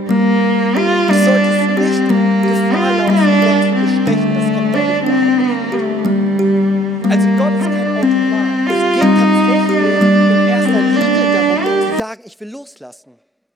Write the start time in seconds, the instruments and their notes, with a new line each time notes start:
0.09 kalimba G3 A#3, cello A#3
0.77 cello F4, kalimba G4
1.08 kalimba G3 A#3, cello D4
1.68 cello D4
1.77 cello C4, kalimba G4
2.09 kalimba G3 A#3, cello A#3
2.43 kalimba G4
2.76 cello F4
3.08 kalimba G3 A#3, cello D4
3.42 kalimba A#4
3.76 cello C4
4.07 kalimba D3 D4, cello A3
4.74 cello D4, kalimba C5
5.05 cello C4, kalimba D4
5.40 cello A#3
5.72 cello A3, kalimba G4
6.05 kalimba G3 A#3, cello G3
6.39 kalimba G4
7.04 kalimba G3 A#3, cello A#3
7.38 kalimba A#4
7.63 cello F4
7.67 cello D4
8.02 cello C4, kalimba C4
8.67 cello F4, kalimba G4
9.01 kalimba G3 C4, cello D#4
9.66 cello D4, kalimba G4
10.01 kalimba G3 A#3
10.65 cello C4, kalimba A#4
10.96 cello D4
11.01 kalimba A#3 D4
11.62 cello G4
11.66 kalimba A#4
11.95 cello D#4